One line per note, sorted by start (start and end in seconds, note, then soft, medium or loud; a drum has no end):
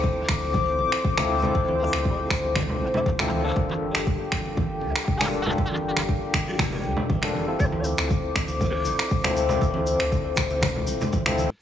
0.00 0.24 D2 medium
0.00 1.17 C4 medium
0.00 1.16 E4 medium
0.00 1.16 F4 medium
0.00 1.16 A4 loud
0.00 3.53 C5 medium
0.00 3.53 D6 medium
0.00 kick loud
0.28 0.80 D2 loud
0.28 finger snap medium
0.28 kick medium
0.28 high conga medium
0.41 muted conga soft
0.54 kick loud
0.54 high conga medium
0.79 0.89 A1 medium
0.79 muted conga soft
0.92 finger snap medium
1.05 kick loud
1.17 1.50 D2 medium
1.17 1.40 C4 medium
1.17 1.40 E4 medium
1.17 1.40 F4 medium
1.17 1.40 A4 loud
1.17 finger snap medium
1.17 muted conga medium
1.17 high conga medium
1.17 low conga loud
1.42 3.16 C4 medium
1.42 3.16 E4 medium
1.42 3.16 F4 medium
1.42 3.16 A4 medium
1.42 low conga loud
1.55 1.88 D2 loud
1.55 kick loud
1.55 muted conga medium
1.68 high conga loud
1.93 2.26 D2 medium
1.93 finger snap medium
1.93 muted conga soft
2.05 kick loud
2.30 2.82 D2 loud
2.30 finger snap medium
2.30 kick medium
2.30 high conga medium
2.44 muted conga soft
2.56 finger snap medium
2.56 kick loud
2.56 high conga medium
2.56 low conga medium
2.69 low conga loud
2.81 2.91 A1 medium
2.81 muted conga soft
2.94 low conga medium
3.06 kick loud
3.06 high conga medium
3.19 3.52 D2 medium
3.19 3.41 C4 loud
3.19 3.41 E4 medium
3.19 3.41 F4 medium
3.19 3.41 A4 loud
3.19 finger snap medium
3.19 muted conga soft
3.19 low conga loud
3.31 high conga medium
3.44 5.18 A#3 medium
3.44 5.18 D4 medium
3.44 5.18 F4 medium
3.44 5.18 A4 medium
3.56 3.90 G1 loud
3.56 7.56 G4 medium
3.56 kick loud
3.56 muted conga soft
3.69 high conga medium
3.94 4.28 G1 medium
3.94 finger snap medium
3.94 muted conga soft
4.07 kick loud
4.32 4.84 G1 loud
4.32 finger snap medium
4.32 kick medium
4.32 high conga medium
4.46 muted conga soft
4.57 kick loud
4.57 high conga medium
4.81 4.93 D2 medium
4.81 muted conga soft
4.96 finger snap medium
5.08 kick loud
5.20 5.54 G1 medium
5.20 5.43 A#3 medium
5.20 5.43 D4 medium
5.20 5.43 F4 medium
5.20 5.43 A4 loud
5.20 finger snap medium
5.20 muted conga soft
5.20 high conga medium
5.20 low conga loud
5.46 7.19 A#3 medium
5.46 7.19 D4 medium
5.46 7.19 F4 medium
5.46 7.19 A4 medium
5.46 low conga loud
5.58 5.92 G1 medium
5.58 kick loud
5.58 muted conga soft
5.71 high conga medium
5.97 6.29 G1 medium
5.97 finger snap medium
5.97 muted conga soft
5.97 high conga medium
6.09 kick loud
6.33 6.86 G1 loud
6.33 finger snap medium
6.33 kick medium
6.33 high conga medium
6.47 muted conga medium
6.58 finger snap medium
6.58 kick loud
6.58 high conga medium
6.58 low conga loud
6.72 low conga loud
6.84 6.94 D2 loud
6.84 muted conga soft
6.97 low conga loud
7.10 kick loud
7.10 high conga medium
7.22 7.55 F1 medium
7.22 7.45 A#3 medium
7.22 7.45 D4 medium
7.22 7.45 F4 medium
7.22 7.45 A4 loud
7.22 finger snap medium
7.22 muted conga medium
7.22 low conga loud
7.34 high conga medium
7.48 9.21 C4 medium
7.48 9.21 E4 medium
7.48 9.21 F4 medium
7.48 9.21 A4 medium
7.59 7.93 D2 loud
7.59 11.50 C5 medium
7.59 11.50 D6 medium
7.59 kick loud
7.59 muted conga medium
7.59 cabasa soft
7.72 high conga loud
7.84 cabasa medium
7.98 8.31 D2 medium
7.98 finger snap medium
7.98 muted conga soft
7.98 cabasa soft
8.11 kick loud
8.11 cabasa soft
8.35 8.87 D2 loud
8.35 finger snap loud
8.35 kick medium
8.35 high conga medium
8.35 cabasa medium
8.48 muted conga medium
8.48 cabasa soft
8.60 kick loud
8.60 high conga medium
8.60 cabasa soft
8.85 8.96 A1 medium
8.85 muted conga soft
8.85 cabasa medium
8.99 finger snap medium
8.99 cabasa soft
9.10 kick loud
9.10 cabasa soft
9.24 9.57 D2 medium
9.24 9.46 C4 loud
9.24 9.46 E4 medium
9.24 9.46 F4 medium
9.24 9.46 A4 loud
9.24 finger snap medium
9.24 muted conga medium
9.24 high conga medium
9.24 low conga loud
9.37 cabasa medium
9.49 11.23 C4 medium
9.49 11.23 E4 medium
9.49 11.23 F4 medium
9.49 11.23 A4 medium
9.49 low conga loud
9.49 cabasa soft
9.61 9.95 D2 loud
9.61 kick loud
9.61 muted conga soft
9.61 cabasa soft
9.74 high conga loud
9.87 cabasa medium
10.00 10.32 D2 medium
10.00 finger snap medium
10.00 muted conga soft
10.00 cabasa soft
10.12 kick loud
10.12 cabasa soft
10.36 10.89 D2 loud
10.36 finger snap medium
10.36 kick medium
10.36 high conga medium
10.36 cabasa loud
10.50 muted conga medium
10.50 cabasa soft
10.61 finger snap loud
10.61 kick loud
10.61 high conga medium
10.61 low conga medium
10.61 cabasa soft
10.76 low conga loud
10.87 10.98 A1 medium
10.87 muted conga soft
10.87 cabasa loud
11.01 low conga loud
11.01 cabasa medium
11.13 kick loud
11.13 high conga loud
11.13 cabasa soft
11.26 11.50 D2 medium
11.26 11.48 C4 loud
11.26 11.48 E4 medium
11.26 11.48 F4 medium
11.26 11.48 A4 loud
11.26 finger snap loud
11.26 muted conga medium
11.26 low conga loud
11.38 high conga medium
11.38 cabasa medium